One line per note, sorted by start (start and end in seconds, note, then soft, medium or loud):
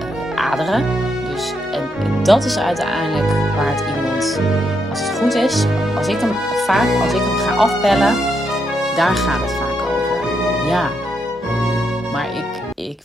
0.00 0.70 E3 medium
0.00 1.91 F#3 medium
0.00 0.73 C#4 medium
0.00 0.12 F#4 medium
0.00 0.14 F#4 medium
0.00 1.91 F#4 medium
0.00 0.14 C#5 medium
0.00 0.13 F#5 loud
0.12 0.34 A#4 medium
0.12 0.34 A#4 loud
0.12 0.33 A#4 medium
0.12 0.34 A#4 medium
0.12 0.35 F#5 medium
0.12 0.22 A#5 loud
0.33 0.72 G#4 medium
0.33 0.72 G#4 loud
0.33 0.73 G#4 medium
0.33 0.71 E5 loud
0.33 0.72 G#5 loud
0.72 1.05 B1 medium
0.72 1.06 B1 medium
0.72 1.05 B2 medium
0.72 1.92 D#3 medium
0.72 1.92 B3 medium
0.72 1.35 F#4 loud
0.72 1.34 F#4 loud
0.72 1.09 D#5 loud
0.72 1.34 F#5 loud
1.34 1.56 G#4 loud
1.34 1.56 G#4 medium
1.34 1.56 G#4 loud
1.34 1.44 G#4 medium
1.34 1.55 E5 loud
1.34 1.56 G#5 loud
1.55 1.76 F#4 loud
1.55 1.75 F#4 loud
1.55 1.77 F#4 medium
1.55 1.76 F#4 loud
1.55 1.76 D#5 medium
1.55 1.75 F#5 loud
1.74 1.95 D#4 medium
1.74 1.97 D#4 medium
1.74 1.96 D#4 medium
1.74 1.82 B4 loud
1.74 1.96 D#5 loud
1.93 2.28 G#1 medium
1.93 2.28 G#1 loud
1.93 2.28 G#2 loud
1.93 4.31 D#3 medium
1.93 4.35 G#3 medium
1.93 4.17 B3 medium
1.93 2.33 C#4 loud
1.93 2.34 C#4 loud
1.93 2.35 C#4 loud
1.93 2.36 A#4 medium
1.93 4.17 B4 medium
1.93 2.35 C#5 loud
2.34 2.75 D#4 loud
2.34 2.77 D#4 medium
2.34 2.76 D#4 loud
2.34 2.77 D#4 loud
2.34 2.76 B4 loud
2.34 2.76 D#5 loud
2.75 3.17 G#4 loud
2.75 3.16 G#4 medium
2.75 3.14 G#4 loud
2.75 3.15 G#4 loud
2.75 3.14 D#5 loud
2.75 3.15 G#5 loud
3.14 3.47 G#1 loud
3.14 3.47 G#2 loud
3.14 3.56 B4 loud
3.14 3.54 B4 loud
3.14 3.56 B4 loud
3.14 3.54 B4 loud
3.14 3.56 G#5 loud
3.14 3.54 B5 loud
3.54 3.97 G#4 loud
3.54 3.95 G#4 loud
3.54 3.96 G#4 loud
3.54 3.97 D#5 loud
3.54 3.95 G#5 loud
3.94 4.35 E4 loud
3.94 4.34 E4 loud
3.94 4.33 E4 loud
3.94 4.34 E4 loud
3.94 4.37 C#5 loud
3.94 4.34 E5 loud
4.33 4.66 G1 loud
4.33 4.66 G1 medium
4.33 4.66 G2 loud
4.33 6.53 D#3 loud
4.33 5.50 A#3 medium
4.33 5.50 C#4 medium
4.33 4.77 D#4 loud
4.33 4.94 D#4 loud
4.33 4.93 D#4 loud
4.33 4.93 D#4 medium
4.33 5.52 A#4 medium
4.33 4.96 A#4 loud
4.33 4.93 D#5 loud
4.93 5.15 G4 loud
4.93 5.14 G4 loud
4.93 5.16 G4 loud
4.93 5.14 G4 loud
4.93 5.14 D#5 loud
4.93 5.14 G5 loud
5.13 5.52 E4 loud
5.13 5.54 E4 loud
5.13 5.52 E4 loud
5.13 5.51 C#5 loud
5.13 5.52 E5 loud
5.52 5.84 G#1 loud
5.52 5.85 G#1 loud
5.52 5.85 G#2 loud
5.52 6.53 G#3 medium
5.52 6.69 B3 loud
5.52 6.12 D#4 loud
5.52 6.14 D#4 loud
5.52 6.13 D#4 loud
5.52 6.14 B4 loud
5.52 6.71 B4 loud
5.52 6.12 D#5 loud
6.11 6.33 E4 loud
6.11 6.34 E4 loud
6.11 6.32 E4 loud
6.11 6.33 E4 loud
6.11 6.32 C#5 loud
6.11 6.32 E5 loud
6.32 6.71 B4 loud
6.32 6.70 B4 loud
6.32 6.71 G#5 loud
6.32 6.69 B5 loud
6.70 7.03 B1 loud
6.70 7.04 B1 loud
6.70 7.04 B2 loud
6.70 7.85 F#3 loud
6.70 9.02 G#3 loud
6.70 7.85 B3 loud
6.70 9.03 G#4 loud
6.70 7.13 B4 loud
6.70 7.10 B4 loud
6.70 7.13 B4 loud
6.70 7.10 B4 loud
6.70 7.13 G#5 loud
6.70 7.02 B5 loud
7.04 7.11 F6 loud
7.11 7.53 D#5 loud
7.11 7.51 D#5 loud
7.11 7.52 D#5 loud
7.11 7.52 B5 loud
7.11 7.51 D#6 loud
7.50 7.88 F#5 loud
7.50 7.89 F#5 loud
7.50 7.88 D#6 loud
7.50 7.89 F#6 loud
7.88 8.21 C#2 loud
7.88 8.44 C#3 loud
7.88 8.22 C#3 loud
7.88 9.04 F3 medium
7.88 9.04 C#4 medium
7.88 8.31 F5 loud
7.88 8.47 F5 loud
7.88 8.49 F5 loud
7.88 8.47 F5 loud
7.88 8.21 C#6 loud
7.88 8.48 F6 loud
8.48 8.57 D#5 loud
8.48 8.68 D#5 loud
8.48 8.58 D#5 loud
8.48 8.68 B5 loud
8.48 8.68 D#6 loud
8.67 9.06 C#5 loud
8.67 9.07 C#5 loud
8.67 9.08 C#5 loud
8.67 9.05 G#5 loud
8.67 9.08 C#6 loud
9.05 9.38 B1 loud
9.05 9.39 B1 loud
9.05 9.39 B2 loud
9.05 11.38 F3 medium
9.05 11.38 G#3 loud
9.05 11.27 C#4 medium
9.05 11.27 G#4 loud
9.05 9.47 D#5 loud
9.05 9.44 D#5 loud
9.05 9.47 D#5 loud
9.05 9.45 D#5 loud
9.05 9.46 B5 loud
9.05 9.45 D#6 loud
9.44 9.84 C#5 loud
9.44 9.85 C#5 loud
9.44 9.84 C#5 loud
9.44 9.85 C#5 loud
9.44 9.85 G#5 loud
9.44 9.85 C#6 loud
9.85 10.22 B4 loud
9.85 10.25 B4 loud
9.85 10.24 B4 loud
9.85 10.23 B4 loud
9.85 10.25 G#5 loud
9.85 10.23 B5 loud
10.22 10.55 B1 loud
10.22 10.55 B1 medium
10.22 10.55 B2 loud
10.22 10.83 D#5 loud
10.22 10.85 D#5 loud
10.22 10.82 D#5 loud
10.22 10.84 D#5 loud
10.22 10.82 B5 loud
10.22 10.82 D#6 loud
10.82 11.05 C#5 medium
10.82 11.04 C#5 loud
10.82 11.06 C#5 loud
10.82 11.04 C#5 loud
10.82 10.88 A#5 medium
10.82 11.04 C#6 loud
11.03 11.24 B4 medium
11.03 11.24 B4 loud
11.03 11.24 B4 medium
11.03 11.23 G#5 medium
11.03 11.23 B5 loud
11.42 11.75 A#1 loud
11.42 11.76 A#1 medium
11.42 11.75 A#2 loud
11.42 12.18 F#3 medium
11.42 12.18 A#3 medium
11.42 12.20 C#4 medium
11.42 12.20 F#4 medium
11.42 11.99 C#5 loud
11.42 11.99 A#5 loud
11.42 11.98 C#6 loud
12.02 12.25 C#5 loud
12.02 12.23 C#5 loud
12.02 12.12 C#5 medium
12.02 12.25 A#5 loud
12.02 12.23 C#6 loud
12.22 12.61 F#3 medium
12.22 12.61 A#3 medium
12.22 12.63 C#4 medium
12.22 12.62 F#4 medium
12.22 12.62 A#4 medium
12.22 12.62 A#4 loud
12.22 12.65 A#4 medium
12.22 12.63 A#4 loud
12.22 12.63 F#5 medium
12.22 12.62 A#5 loud
12.62 12.72 B1 medium
12.62 12.72 B2 medium
12.62 12.72 F#3 medium
12.62 12.72 G#3 medium
12.62 12.72 B3 medium
12.62 12.72 G#4 medium
12.62 12.72 D#5 medium
12.62 12.72 G#5 loud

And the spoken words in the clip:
aderen. Dus, en, en dat is uiteindelijk waar het iemand. Als het goed is. Als ik hem vaak. Als ik hem ga afpellen daar gaat het vaak over. Ja. Maar ik, ik